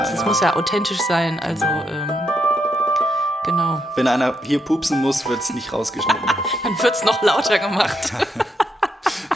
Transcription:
0.00 1.05 C5 soft
0.00 0.22 D5 medium
0.00 1.61 G5 medium
0.18 1.80 D6 medium
0.26 1.05 C6 medium
0.99 2.80 B5 medium
1.61 3.68 G5 medium
2.09 3.00 E5 medium
2.28 2.36 D5 medium
2.36 2.43 D5 medium
2.43 2.50 D5 soft
2.50 2.56 D5 soft
2.57 2.64 D5 medium
2.65 2.72 D5 medium
2.72 2.79 D5 soft
2.80 2.87 D5 soft
2.87 5.33 D5 medium
3.00 5.31 E5 medium
4.92 6.99 G5 medium
5.26 6.05 B5 medium
5.99 6.06 C6 medium
6.06 6.14 C6 medium
6.15 6.23 C6 medium
6.23 6.30 C6 medium
6.30 6.37 C6 medium
6.38 6.44 C6 medium
6.44 6.53 C6 medium
6.53 6.71 C6 medium
6.65 7.02 B5 medium
6.79 7.45 E5 medium
7.02 7.26 G5 medium
7.02 8.06 B5 medium
7.27 8.06 G5 medium
7.45 8.06 E5 medium

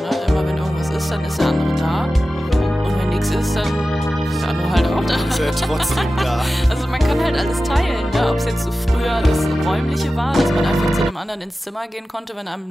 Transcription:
0.00 0.30 A#2 soft
0.00 0.22 D4 soft
0.00 0.30 F4 soft
0.00 0.28 G4 soft
0.00 0.29 G#4 soft
0.00 0.30 A#4 medium
0.00 0.10 C5 medium
0.00 0.26 D5 medium
0.00 0.30 D5 soft
0.00 0.26 F5 medium
0.00 1.37 A#5 medium
0.00 0.26 D6 medium
0.09 0.45 C5 soft
0.09 0.45 F5 soft
0.09 snare medium
0.27 1.36 D#2 medium
0.27 1.36 D#3 medium
0.27 1.36 G3 soft
0.27 1.36 A#3 soft
0.27 1.38 D#4 medium
0.27 1.37 D#4 soft
0.27 1.40 G4 medium
0.27 1.41 A#4 medium
0.27 1.39 D#5 soft
0.27 2.49 G5 medium
0.27 1.39 D#6 medium
0.27 kick medium
0.27 closed hi-hat medium
0.65 closed hi-hat soft
1.03 closed hi-hat medium
1.38 2.49 D#2 medium
1.38 2.48 D#3 medium
1.38 2.51 G3 medium
1.38 2.48 G3 soft
1.38 2.52 C#4 medium
1.38 2.49 C#4 soft
1.38 2.50 D#4 medium
1.38 2.52 F4 medium
1.38 2.49 F4 soft
1.38 2.48 C5 soft
1.38 2.53 C5 medium
1.38 2.51 F5 medium
1.38 2.51 C6 medium
1.38 closed hi-hat medium
1.42 cross-stick medium
1.77 closed hi-hat soft
2.15 kick medium
2.15 closed hi-hat soft
2.49 3.60 G#1 medium
2.49 3.60 G#2 medium
2.49 3.59 G#3 soft
2.49 4.71 B3 medium
2.49 3.60 B3 soft
2.49 3.60 D#4 soft
2.49 4.72 D#4 medium
2.49 4.74 G#5 medium
2.49 8.09 D#6 medium
2.49 kick medium
2.49 closed hi-hat medium
2.54 2.60 G4 soft
2.54 4.75 D#5 medium
2.61 4.77 G#4 medium
2.90 closed hi-hat soft
3.28 closed hi-hat medium
3.63 4.72 D#2 medium
3.63 4.72 D#4 medium
3.63 4.72 G#4 medium
3.63 4.34 B4 medium
3.63 cross-stick medium
3.63 closed hi-hat medium
4.02 closed hi-hat soft
4.36 4.76 A#4 medium
4.41 closed hi-hat soft
4.73 5.85 A1 medium
4.73 5.84 A2 soft
4.73 5.25 G3 soft
4.73 5.25 A3 soft
4.73 6.95 A3 soft
4.73 8.45 C4 soft
4.73 6.96 C4 soft
4.73 5.25 D#4 soft
4.73 6.97 D#4 medium
4.73 8.44 F4 medium
4.73 6.99 F5 medium
4.73 6.98 A5 medium
4.73 6.98 C6 medium
4.73 kick medium
4.73 closed hi-hat medium
4.78 6.97 F4 soft
4.78 6.98 C5 medium
5.15 closed hi-hat soft
5.52 closed hi-hat medium
5.89 6.97 C2 medium
5.89 6.22 G3 soft
5.89 6.23 A3 soft
5.89 6.23 D#4 soft
5.89 cross-stick medium
5.89 closed hi-hat medium
6.26 closed hi-hat soft
6.64 kick medium
6.64 closed hi-hat soft
6.99 8.09 A#1 medium
6.99 8.08 A#2 medium
6.99 8.08 F3 soft
6.99 8.09 A#3 soft
6.99 8.12 D#4 medium
6.99 8.09 D#4 soft
6.99 8.12 F4 medium
6.99 7.08 G#4 medium
6.99 8.12 D#5 medium
6.99 9.23 F5 medium
6.99 9.23 A#5 medium
6.99 kick medium
6.99 closed hi-hat medium
7.08 8.16 A#4 medium
7.38 closed hi-hat soft
7.76 kick medium
7.76 closed hi-hat medium
8.12 9.21 A#1 medium
8.12 9.21 A#2 medium
8.12 8.62 F3 soft
8.12 8.63 A#3 soft
8.12 9.24 D4 medium
8.12 8.63 D4 soft
8.12 9.25 F4 medium
8.12 8.20 G#4 medium
8.12 9.24 D5 medium
8.12 9.24 D6 medium
8.12 cross-stick medium
8.12 closed hi-hat medium
8.21 9.24 A#4 medium
8.50 closed hi-hat soft
8.88 9.24 A#3 soft
8.88 9.95 F4 soft
8.88 10.03 G4 medium
8.88 kick medium
8.88 closed hi-hat soft
9.23 10.32 D#2 medium
9.23 9.74 D#3 medium
9.23 10.32 D#3 medium
9.23 9.74 G3 soft
9.23 9.74 A#3 medium
9.23 10.34 D#4 medium
9.23 10.36 G4 medium
9.23 10.37 A#4 medium
9.23 kick medium
9.23 crash medium
9.62 closed hi-hat soft
10.00 10.16 A#4 medium
10.00 closed hi-hat medium
10.34 11.11 G1 loud
10.34 11.11 G2 medium
10.34 11.11 D#3 medium
10.34 11.11 F3 soft
10.34 11.11 G3 medium
10.34 11.11 B3 medium
10.34 11.11 D4 medium
10.34 11.11 D#4 medium
10.34 11.11 F4 medium
10.34 11.11 B4 medium
10.34 clap medium
10.34 closed hi-hat medium
10.38 11.11 F4 medium
10.38 11.11 D5 medium
10.38 snare loud
10.73 closed hi-hat medium

